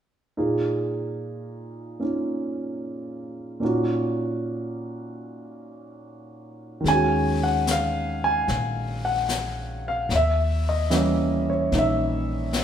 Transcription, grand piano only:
0, 0, Header, 1, 2, 480
1, 0, Start_track
1, 0, Key_signature, -6, "minor"
1, 0, Tempo, 810811
1, 215, Time_signature, 4, 2, 24, 8
1, 7482, End_track
2, 0, Start_track
2, 0, Title_t, "Grand piano"
2, 0, Program_c, 0, 0
2, 220, Note_on_c, 0, 63, 37
2, 222, Note_on_c, 0, 46, 38
2, 222, Note_on_c, 0, 58, 36
2, 225, Note_on_c, 0, 65, 39
2, 228, Note_on_c, 0, 68, 44
2, 330, Control_c, 0, 64, 127
2, 1172, Note_off_c, 0, 58, 0
2, 1181, Note_on_c, 0, 58, 32
2, 1186, Note_off_c, 0, 63, 0
2, 1186, Note_on_c, 0, 61, 33
2, 1190, Note_off_c, 0, 65, 0
2, 1195, Note_on_c, 0, 63, 29
2, 1199, Note_on_c, 0, 65, 38
2, 2121, Note_off_c, 0, 46, 0
2, 2123, Note_off_c, 0, 58, 0
2, 2130, Note_off_c, 0, 61, 0
2, 2130, Note_on_c, 0, 46, 40
2, 2132, Note_on_c, 0, 58, 39
2, 2137, Note_off_c, 0, 63, 0
2, 2138, Note_on_c, 0, 61, 36
2, 2145, Note_off_c, 0, 68, 0
2, 2145, Note_on_c, 0, 63, 36
2, 2146, Note_off_c, 0, 65, 0
2, 2147, Control_c, 0, 64, 0
2, 2155, Note_on_c, 0, 65, 34
2, 2157, Note_on_c, 0, 66, 45
2, 2260, Control_c, 0, 64, 127
2, 4029, Note_on_c, 0, 51, 44
2, 4048, Note_on_c, 0, 56, 39
2, 4055, Note_off_c, 0, 46, 0
2, 4056, Note_off_c, 0, 58, 0
2, 4059, Note_off_c, 0, 61, 0
2, 4063, Note_off_c, 0, 63, 0
2, 4066, Control_c, 0, 64, 0
2, 4067, Note_off_c, 0, 65, 0
2, 4069, Note_off_c, 0, 66, 0
2, 4073, Note_on_c, 0, 61, 45
2, 4075, Note_on_c, 0, 80, 80
2, 4094, Note_on_c, 0, 66, 47
2, 4158, Control_c, 0, 64, 127
2, 4397, Note_off_c, 0, 80, 0
2, 4401, Note_on_c, 0, 78, 69
2, 4557, Note_off_c, 0, 78, 0
2, 4566, Note_on_c, 0, 77, 79
2, 4879, Note_on_c, 0, 80, 78
2, 4882, Note_off_c, 0, 77, 0
2, 5357, Note_on_c, 0, 78, 68
2, 5364, Note_off_c, 0, 80, 0
2, 5841, Note_off_c, 0, 78, 0
2, 5849, Note_on_c, 0, 77, 68
2, 5965, Note_off_c, 0, 51, 0
2, 5974, Note_off_c, 0, 56, 0
2, 5987, Note_off_c, 0, 61, 0
2, 5988, Control_c, 0, 64, 0
2, 5997, Note_off_c, 0, 66, 0
2, 5999, Note_off_c, 0, 77, 0
2, 6013, Note_on_c, 0, 76, 71
2, 6082, Control_c, 0, 64, 127
2, 6323, Note_off_c, 0, 76, 0
2, 6328, Note_on_c, 0, 75, 68
2, 6454, Note_on_c, 0, 52, 49
2, 6458, Note_on_c, 0, 55, 43
2, 6459, Note_on_c, 0, 58, 46
2, 6463, Note_on_c, 0, 61, 49
2, 6805, Note_off_c, 0, 75, 0
2, 6806, Note_on_c, 0, 73, 59
2, 6925, Note_off_c, 0, 58, 0
2, 6931, Note_off_c, 0, 61, 0
2, 6934, Note_on_c, 0, 58, 35
2, 6940, Note_on_c, 0, 61, 32
2, 6941, Note_off_c, 0, 73, 0
2, 6950, Note_on_c, 0, 63, 40
2, 6977, Note_on_c, 0, 76, 68
2, 7482, Note_off_c, 0, 52, 0
2, 7482, Note_off_c, 0, 55, 0
2, 7482, Note_off_c, 0, 58, 0
2, 7482, Note_off_c, 0, 61, 0
2, 7482, Note_off_c, 0, 63, 0
2, 7482, Note_off_c, 0, 76, 0
2, 7482, End_track
0, 0, End_of_file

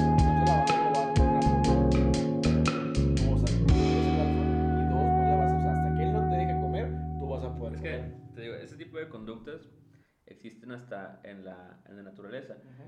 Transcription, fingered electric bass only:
0, 0, Header, 1, 3, 480
1, 0, Start_track
1, 0, Tempo, 980392
1, 1298, Tempo, 1050788
1, 1773, Time_signature, 4, 2, 24, 8
1, 4668, End_track
2, 0, Start_track
2, 0, Title_t, "Fingered electric bass"
2, 0, Program_c, 0, 33
2, 0, Note_on_c, 0, 39, 85
2, 283, Note_off_c, 0, 39, 0
2, 715, Note_on_c, 0, 37, 74
2, 803, Note_off_c, 0, 37, 0
2, 819, Note_on_c, 0, 36, 70
2, 1032, Note_off_c, 0, 36, 0
2, 1201, Note_on_c, 0, 39, 66
2, 1293, Note_off_c, 0, 39, 0
2, 1442, Note_on_c, 0, 37, 67
2, 1529, Note_off_c, 0, 37, 0
2, 1545, Note_on_c, 0, 32, 73
2, 1660, Note_off_c, 0, 32, 0
2, 1682, Note_on_c, 0, 34, 61
2, 1769, Note_off_c, 0, 34, 0
2, 1778, Note_on_c, 0, 39, 72
2, 3776, Note_off_c, 0, 39, 0
2, 4668, End_track
3, 0, Start_track
3, 0, Title_t, "Muted fingered electric bass strokes"
3, 578, Note_on_c, 9, 29, 37
3, 627, Note_off_c, 9, 29, 0
3, 1062, Note_on_c, 9, 29, 40
3, 1111, Note_off_c, 9, 29, 0
3, 4668, End_track
0, 0, End_of_file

